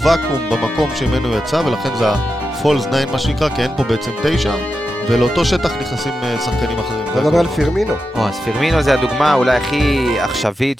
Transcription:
Already playing: C3 C4 D#4 G#4 F5
0.10 G#4 C5 D#5, pandeiro, maracas
0.22 C4 D#4 F4 G#4 C5 D#5, pandeiro, maracas
0.33 C5 D#5, pandeiro, maracas
0.50 F3 F4 G#4 C5 D5 D#5, pandeiro, maracas, surdo
0.65 C4 D#4 G#4 C5 D#5, pandeiro, maracas
0.76 F4 G#4 C5 D#5, pandeiro, surdo
0.89 F4 G#4 C5 D5 D#5, pandeiro, maracas
1.05 C3 C4 D#4 G#4 C5, pandeiro, maracas, surdo
1.21 pandeiro, maracas
1.31 C4 D#4 F4 G#4 B4 C5 D#5, pandeiro, maracas
1.44 G#4 C5 D#5, pandeiro, maracas
1.59 G2 F3 B3 D4 G4 B4 F5, pandeiro, maracas, surdo
1.75 pandeiro, maracas
1.86 D4 G4 B4 F5, pandeiro, maracas
1.98 F3 B3 D4 G4 B4 F5, pandeiro, maracas
2.14 D3, pandeiro, maracas, surdo
2.29 G4 B4 F5, pandeiro, maracas
2.40 F3 B3 D4 G4 B4 F5, pandeiro
2.52 G4 B4 F5, pandeiro, maracas
2.68 G2 D4 G4 B4 F5, pandeiro, maracas, surdo
2.82 F3 B3 D4 G4 B4 F5, pandeiro, maracas
2.94 D4 G4 B4 F5, pandeiro
3.07 D4 G4 B4 F5, pandeiro, maracas
3.24 D3 F3 B3 D4 G4, pandeiro, maracas, surdo
3.39 pandeiro, maracas
3.48 F3 B3 D4 G4 B4 F5, pandeiro, maracas
3.61 G4 B4 F5, pandeiro, maracas
3.76 G#2 G#3 C4 D#4 G#4 A#4 C5 D#5, pandeiro, maracas, surdo
3.94 C5, pandeiro, maracas
4.03 D#4 G#4 C5 D#5, pandeiro, maracas
4.16 G#3 C4 D#4 G#4 C5 D5 D#5, pandeiro, maracas
4.34 D#3, pandeiro, maracas, surdo
4.47 G#4 C5 D#5, pandeiro, maracas
4.58 G#3 C4 D#4 G#4 C5 D#5, pandeiro
4.71 G#4 C5 D5 D#5, pandeiro, maracas
4.86 G#2 D#4 G#4 C5 D#5, pandeiro, maracas, surdo
5.01 G#3 C4 D#4 G#4 C5 D#5, pandeiro, maracas
5.12 D#4 G#4 C5 D#5, pandeiro, surdo
5.25 D#4 G#4 C5 D#5 F5, pandeiro, maracas
5.42 D#3 G#3 C4 D#4 G5, pandeiro, maracas, surdo
5.58 F5, pandeiro, maracas
5.67 G#3 C4 D#4 G#4 C5 D#5 F#5, pandeiro, maracas
5.81 G#4 C5 D#5, pandeiro, maracas
5.97 D3 C4 D4 F#4 A4 C5 D5 F#5, pandeiro, maracas, surdo
6.12 pandeiro, maracas
6.22 D4 C5 D5 F#5, pandeiro, maracas
6.36 C4 D4 F#4 A4 C5 D5 F#5, pandeiro, maracas
6.52 A2, pandeiro, maracas, surdo
6.65 C5 D5 F#5, pandeiro, maracas
6.77 C4 D4 F#4 A4 C5 D5 F#5, pandeiro, maracas
6.90 C5 D5 F#5, pandeiro, maracas
7.06 D3 D4 C5 D5 F#5, pandeiro, maracas, surdo
7.20 C4 F#4 A4 C5 D5 F#5, pandeiro, maracas
7.32 D4 C5 D5 F#5, pandeiro, surdo
7.44 D4 C5 D5 F#5, pandeiro, maracas
7.60 A2 C4 F#4 A4, pandeiro, maracas, surdo
7.75 pandeiro, maracas
7.86 C4 D4 F#4 A4 C5 D5 F#5, pandeiro
7.99 C5 D5 F#5, pandeiro, maracas
8.14 G3 B3 D4 G4 B4 D5, pandeiro, maracas, surdo
8.30 C5, pandeiro, maracas
8.41 D4 G4 B4 D5, pandeiro, maracas
8.54 B3 D4 G4 B4 D5, pandeiro, maracas
8.70 D3, pandeiro, maracas, surdo
8.84 G4 B4 D5 D#5, pandeiro, maracas
8.96 B3 D4 G4 B4 D5, pandeiro
9.09 G4 B4 D5, pandeiro, maracas
9.24 G3 D4 G4 B4 D5, pandeiro, maracas, surdo
9.39 B3 D4 G4 B4 C5 D5, pandeiro, maracas
9.50 D4 G4 B4 D5, pandeiro, surdo
9.62 D4 G4 B4 D5, pandeiro, maracas
9.79 D3 B3 D4 G4 D5, pandeiro, maracas, surdo
9.94 B4, pandeiro, maracas
10.04 B3 D4 G4 B4 C5 D5, pandeiro, maracas
10.17 G4 B4 D5, pandeiro, maracas
10.33 C3 A#3 D#4 F4 G4 A#4 C5 D#5, pandeiro, maracas, surdo

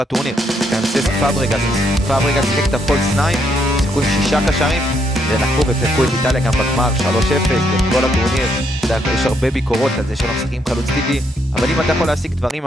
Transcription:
0.15 snare
0.38 snare
0.49 snare
0.61 snare
0.72 snare
0.84 snare
0.95 snare
1.05 G1 G2 G3 A4 D5, kick, open hi-hat
1.28 G1 G2, open hi-hat
1.51 A#1 A#2, snare, open hi-hat
1.74 G1 G2, open hi-hat
1.97 G1 G2, kick, open hi-hat
2.20 A#1 A#2, open hi-hat
2.42 G2 G3, snare, open hi-hat
2.65 G1 G2, kick, open hi-hat
2.88 G1 G2, kick, open hi-hat
3.11 G1 G2, open hi-hat
3.33 C#2 C#3, snare
3.56 open hi-hat
3.79 G1 G2, kick, open hi-hat
4.02 G1 G2, snare, open hi-hat
4.25 snare, open hi-hat
4.47 F1 F2, kick, open hi-hat
4.70 C2 C3 C4 D5 G5, kick, open hi-hat
4.93 C2 C3, open hi-hat
5.16 D#2 D#3, snare, open hi-hat
5.39 C2 C3, open hi-hat
5.61 C2 C3, kick, open hi-hat
5.84 D#2 D#3, open hi-hat
6.07 C3 C4, snare, open hi-hat
6.30 C2 C3, kick, open hi-hat
6.53 C2 C3, kick, open hi-hat
6.76 C2 C3, open hi-hat
6.99 F#2 F#3, snare, open hi-hat
7.22 kick, open hi-hat
7.45 F#2 F#3, kick, high tom
7.56 high tom
7.79 kick
7.90 C2 C3, snare
8.13 F#2 F#3, floor tom
8.26 snare
8.37 C2 C3 G3 C4, kick, crash
8.59 C2
8.82 C2, snare, open hi-hat
9.05 C2 C3 G3 C4
9.28 C2, open hi-hat
9.51 C2
9.74 A2 C3 G3 C4, snare, open hi-hat
9.97 C2
10.20 C2 C3 G3 C4, kick, open hi-hat
10.43 C2
10.66 C2, snare, open hi-hat
10.89 C3 G3 C4
11.12 C2, open hi-hat
11.36 C2
11.57 C2 C3 G3 C4, snare, open hi-hat
11.81 F1 F2 C3 F3
12.04 F1, open hi-hat
12.27 F1

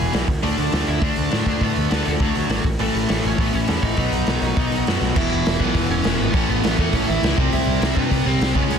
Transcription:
Already playing: E2 B2 E3 G#4 G#5
0.01 E1
0.12 B1 E2 B2 E3, snare, open hi-hat
0.28 D2, kick, open hi-hat
0.43 D2 D3 A3 D4 D5, open hi-hat
0.58 D2, open hi-hat
0.72 D2 D3 A3 D4, snare, open hi-hat
0.87 D2 E4 E5, open hi-hat
1.01 D2 D3 A3 D4 D5, kick, open hi-hat
1.16 D2, open hi-hat
1.31 A2 D3 A3 D4, snare, open hi-hat
1.46 D2 D4 D5, kick, open hi-hat
1.61 A2 D3 A3 B3 D4 B4, kick, open hi-hat
1.76 D2, open hi-hat
1.90 D2 D3 A3 D4, snare, open hi-hat
2.06 D2 A3 A4, open hi-hat
2.20 D2 D3 F#3 A3 D4 F#4, kick, open hi-hat
2.35 D2, open hi-hat
2.49 G#1 D3 A3 D4, snare, open hi-hat
2.64 A1, kick, open hi-hat
2.79 A1 A2 E3 A3 A4, open hi-hat
2.95 A1, open hi-hat
3.09 A1 A2 E3 A3, snare, open hi-hat
3.23 A1 C#4 C#5, open hi-hat
3.38 A1 A2 E3 A3 B3 B4, kick, open hi-hat
3.52 A1 C#4 C#5, open hi-hat
3.67 E2 A2 E3 A3, snare, open hi-hat
3.83 A1 D#4 D#5, kick, open hi-hat
3.97 B1 B2 F#3 B3, kick, open hi-hat
4.13 B1, open hi-hat
4.27 B1 B2 F#3 B3, snare, open hi-hat
4.42 B1, open hi-hat
4.57 B1 B2 F#3 B3, kick, open hi-hat
4.72 B1, open hi-hat
4.87 F#2 B2 F#3 B3, snare, open hi-hat
5.01 B1, snare
5.16 E1 E2 B2 E3 E4 E5, kick, crash
5.32 E1
5.46 E1, snare, open hi-hat
5.59 B1 E2 B2 E3 B3 B4, kick
5.74 E1 B3 B4, kick, open hi-hat
5.89 E1 C#4 C#5
6.04 E1 E2 B2 E3, snare, open hi-hat
6.19 G#1 B3 B4
6.33 A1 A2 E3 A3 C#4 C#5, kick, open hi-hat
6.49 A1 B3 B4
6.64 A1, snare, open hi-hat
6.78 E2 A2 E3 A3 A4, kick
6.93 A1 C#4 C#5, kick, open hi-hat
7.07 A1 E4 E5
7.22 C#2 A2 E3 A3, snare, open hi-hat
7.37 C2 C3 G3 C4, kick
7.52 C2 E4 E5, open hi-hat
7.67 C2
7.81 C2 C3 G3 C4, snare, open hi-hat
7.96 G2 B3 B4, kick
8.11 C2 B3 B4, kick, open hi-hat
8.26 C2 C3 G3 C4 C5
8.40 C2, snare, open hi-hat
8.55 C#2 C#3 G#3 B3 C#4 B4, kick
8.70 C#2 C#4 C#5, open hi-hat

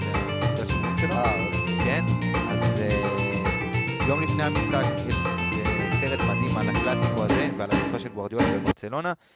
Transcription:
Already playing: G1 G2
0.01 D4 A#4, closed hi-hat, shekere
0.14 G3 A4 C5, kick, cross-stick, closed hi-hat, low agogo, shekere
0.29 G1 D5
0.41 cross-stick, closed hi-hat, low conga, low agogo, shekere
0.56 E1, closed hi-hat, shekere
0.69 F1 F2 C5, kick, closed hi-hat, shekere
0.83 F2, cross-stick, low agogo
0.98 C4 A4, closed hi-hat, shekere
1.11 C5, closed hi-hat, high conga
1.23 F3 A4, kick, cross-stick, closed hi-hat, low agogo, shekere
1.39 A4, high conga
1.52 C5, closed hi-hat, low conga, shekere
1.67 F2 A#4, closed hi-hat, shekere
1.79 A#1 A#2 C5, kick, cross-stick, closed hi-hat, high conga, low agogo, shekere
1.96 C5
2.07 D4, closed hi-hat, high conga, shekere
2.21 A#4, closed hi-hat
2.34 F4 C5, kick, cross-stick, closed hi-hat, low agogo, shekere
2.50 A#1 D5, high conga
2.61 cross-stick, closed hi-hat, low conga, low agogo, shekere
2.76 G1, closed hi-hat, shekere
2.90 C2 C3 C5, kick, closed hi-hat, shekere
3.03 C3, cross-stick, low agogo
3.17 E4 A4, closed hi-hat, shekere
3.32 C5, closed hi-hat, high conga
3.44 E3 A4, kick, cross-stick, closed hi-hat, low agogo, shekere
3.61 G4, high conga
3.73 A4, closed hi-hat, shekere
3.87 C3 A#4, closed hi-hat, shekere
4.00 G1 G2 C5, kick, cross-stick, closed hi-hat, high conga, low agogo, shekere
4.15 C5
4.28 D4, closed hi-hat, high conga, shekere
4.42 A#4, closed hi-hat
4.55 A2 C5, kick, cross-stick, closed hi-hat, low agogo, shekere
4.69 G1 D5, high conga
4.82 G2, cross-stick, closed hi-hat, low conga, low agogo, shekere
4.97 E1, closed hi-hat, shekere
5.10 F1 F2 C5, kick, closed hi-hat, shekere
5.25 F2, cross-stick, low agogo
5.38 C4 A4, closed hi-hat
5.52 C5, closed hi-hat, high conga
5.65 F3 A4, kick, cross-stick, closed hi-hat, low agogo, shekere
5.79 G4, high conga
5.92 A4, closed hi-hat, low conga, shekere
6.07 F2 A#4, closed hi-hat, shekere
6.19 A#1 A#2 C5, kick, cross-stick, closed hi-hat, high conga, low agogo, shekere
6.34 C5
6.47 D4, closed hi-hat, high conga, shekere
6.61 A#4, closed hi-hat
6.75 F3 F4 C5, kick, cross-stick, closed hi-hat, low agogo, shekere
6.90 A#1 D5
7.02 cross-stick, closed hi-hat, low conga, low agogo, shekere
7.17 A#1, closed hi-hat, shekere
7.29 C2 E3 G3 C4 E4 G4 C5, kick, snare, high conga, low agogo, shekere
7.71 C2 E3 G3 C4 E4 G4 C5, kick, snare, high conga, low agogo, shekere
8.39 G1 G3 A#3 D4 G4 A#4 D5, kick, snare, high conga, low agogo, shekere
8.66 G1 G3 A#3 D4 A#4 D5, kick, snare, high conga, low agogo, shekere

